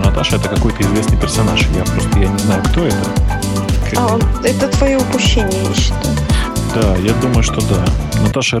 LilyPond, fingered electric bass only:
\new Staff \with { instrumentName = "Fingered electric bass" } { \clef bass \time 4/4 \key g \major \tempo 4 = 115 d,8 a,,8 d,8 a,,8 d,8 a,,8 d,8 a,,8 | g,,8 g,8 g,,8 g,8 g,,8 g,8 g,,8 g,8 | g,,8 g,8 g,,8 g,8 g,,8 g,8 g,,8 d,8 | d,8 a,,8 d,8 a,,8 d,8 a,,8 d,8 a,,8 | }